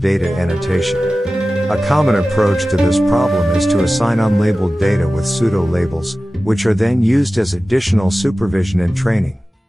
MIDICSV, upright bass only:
0, 0, Header, 1, 2, 480
1, 0, Start_track
1, 0, Tempo, 1016949
1, 2273, Time_signature, 10, 3, 24, 8
1, 4395, End_track
2, 0, Start_track
2, 0, Title_t, "Upright bass"
2, 0, Program_c, 0, 32
2, 0, Note_on_c, 0, 48, 77
2, 503, Note_off_c, 0, 48, 0
2, 590, Note_on_c, 0, 43, 71
2, 1225, Note_off_c, 0, 43, 0
2, 1313, Note_on_c, 0, 43, 86
2, 1735, Note_off_c, 0, 43, 0
2, 1792, Note_on_c, 0, 48, 75
2, 2004, Note_off_c, 0, 48, 0
2, 2272, Note_on_c, 0, 48, 77
2, 2905, Note_off_c, 0, 48, 0
2, 2993, Note_on_c, 0, 43, 75
2, 3626, Note_off_c, 0, 43, 0
2, 3713, Note_on_c, 0, 43, 82
2, 4134, Note_off_c, 0, 43, 0
2, 4190, Note_on_c, 0, 48, 77
2, 4395, Note_off_c, 0, 48, 0
2, 4395, End_track
0, 0, End_of_file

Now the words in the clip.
data annotation. A common approach to this problem is to assign unlabeled data with pseudo labels, which are then used as additional supervision in training.